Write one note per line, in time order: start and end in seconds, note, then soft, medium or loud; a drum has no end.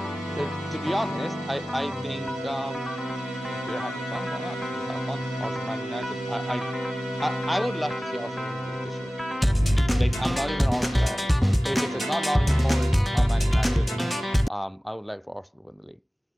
0.00 1.89 G2 medium
0.00 1.89 D3 medium
0.00 1.89 F3 medium
0.00 1.76 B3 medium
0.00 1.89 B3 medium
0.00 1.76 E4 medium
0.00 1.76 F4 medium
0.00 1.76 G4 medium
0.00 1.89 G4 medium
0.00 1.76 A4 medium
0.00 1.76 B4 medium
0.00 9.39 E5 medium
0.05 0.12 D4 medium
0.40 0.47 G3 medium
0.52 0.59 B3 medium
0.87 1.33 G3 medium
1.69 1.80 B3 medium
1.81 1.91 G3 medium
1.92 9.39 C3 medium
1.92 9.39 G3 medium
1.92 5.65 B3 medium
1.92 2.00 C4 medium
1.92 5.65 C4 medium
1.92 5.65 E4 medium
1.92 9.39 B4 medium
1.92 5.65 B4 medium
2.28 2.35 B4 medium
2.75 2.85 B3 medium
2.86 2.94 G4 medium
2.98 3.08 C4 medium
3.10 3.14 C4 medium
3.45 3.67 C4 medium
3.68 3.79 C4 medium
3.80 3.88 G4 medium
4.15 4.23 C4 medium
4.27 4.34 E4 medium
4.62 5.08 C4 medium
5.44 5.55 E4 medium
5.56 5.66 C4 medium
5.68 9.40 B3 medium
5.68 9.40 C4 medium
5.68 5.75 C4 medium
5.68 9.40 E4 medium
5.68 9.40 B4 medium
6.03 6.10 B4 medium
6.50 6.60 B3 medium
6.61 6.69 G4 medium
6.73 6.84 C4 medium
6.85 6.89 C4 medium
7.20 7.42 C4 medium
7.43 7.54 C4 medium
7.55 7.63 G4 medium
7.91 7.98 C4 medium
8.02 8.10 E4 medium
8.37 8.83 C4 loud
9.19 9.30 E4 medium
9.31 9.41 C4 medium
9.42 10.09 G1 loud
9.42 9.50 G3 medium
9.42 14.48 G3 medium
9.42 14.48 F4 medium
9.42 14.48 B4 medium
9.42 kick loud
9.42 closed hi-hat medium
9.42 closed hi-hat soft
9.42 impact medium
9.55 closed hi-hat soft
9.66 closed hi-hat medium
9.78 9.85 F4 medium
9.78 kick loud
9.78 closed hi-hat soft
9.89 snare loud
9.89 clap loud
9.89 closed hi-hat medium
9.89 closed hi-hat soft
10.01 kick loud
10.13 10.20 A3 medium
10.13 10.20 B3 medium
10.13 10.20 E4 medium
10.13 10.20 F4 medium
10.13 10.20 A4 medium
10.13 closed hi-hat medium
10.25 10.35 F3 medium
10.25 snare soft
10.25 closed hi-hat soft
10.36 10.44 D4 medium
10.36 closed hi-hat medium
10.36 closed hi-hat soft
10.48 10.58 G3 medium
10.60 10.69 G1 medium
10.60 10.64 G3 loud
10.60 kick loud
10.60 closed hi-hat medium
10.72 snare medium
10.72 closed hi-hat soft
10.83 snare loud
10.83 clap loud
10.83 closed hi-hat medium
10.83 closed hi-hat soft
10.95 11.04 B1 medium
10.95 11.17 G3 medium
10.95 snare soft
10.95 closed hi-hat soft
11.06 closed hi-hat medium
11.18 11.29 G3 medium
11.18 closed hi-hat soft
11.29 11.38 D4 medium
11.29 muted picked electric bass stroke soft
11.29 kick loud
11.29 closed hi-hat medium
11.29 closed hi-hat soft
11.42 11.51 G2 medium
11.42 snare medium
11.53 kick loud
11.53 closed hi-hat medium
11.65 11.73 G3 loud
11.65 closed hi-hat soft
11.77 11.85 B3 medium
11.77 snare loud
11.77 clap loud
11.77 closed hi-hat soft
11.77 closed hi-hat medium
12.00 12.08 A3 loud
12.00 12.08 B3 loud
12.00 12.08 E4 medium
12.00 12.08 F4 medium
12.00 12.08 A4 loud
12.00 closed hi-hat medium
12.12 12.58 G3 loud
12.12 closed hi-hat soft
12.23 closed hi-hat medium
12.23 closed hi-hat soft
12.35 kick loud
12.47 12.90 D2 medium
12.47 12.59 A3 medium
12.47 12.59 B3 medium
12.47 12.59 E4 medium
12.47 12.59 F4 medium
12.47 12.59 A4 loud
12.47 snare soft
12.47 closed hi-hat medium
12.59 snare soft
12.59 closed hi-hat soft
12.70 snare loud
12.70 clap loud
12.70 closed hi-hat medium
12.70 closed hi-hat soft
12.82 closed hi-hat soft
12.93 13.03 G1 medium
12.93 13.05 B3 medium
12.93 kick medium
12.93 closed hi-hat medium
13.06 13.16 G3 medium
13.06 closed hi-hat soft
13.17 13.84 G1 loud
13.17 13.25 G3 medium
13.17 kick loud
13.17 closed hi-hat medium
13.17 closed hi-hat soft
13.29 closed hi-hat soft
13.40 closed hi-hat medium
13.53 13.60 F4 medium
13.53 kick medium
13.53 closed hi-hat soft
13.63 snare loud
13.63 clap loud
13.63 closed hi-hat medium
13.63 closed hi-hat soft
13.76 kick loud
13.87 13.95 A3 medium
13.87 13.95 B3 medium
13.87 13.95 E4 medium
13.87 13.95 F4 medium
13.87 13.95 A4 medium
13.87 closed hi-hat medium
14.00 14.10 F3 medium
14.00 snare soft
14.00 closed hi-hat soft
14.11 14.19 D4 medium
14.11 closed hi-hat medium
14.11 closed hi-hat soft
14.23 14.34 G3 medium
14.34 14.44 G1 medium
14.34 14.39 G3 loud
14.34 kick medium
14.34 closed hi-hat medium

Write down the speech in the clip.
uh, to be honest, I I think um, if we're having fun, why not just have fun? Arsenal, Man United. I I I, I would love to see Arsenal win the league this year. Like I'm not even an Arsenal fan. If it's not Nottingham Forest, if it's not Man United, um, I would like for Arsenal to win the league.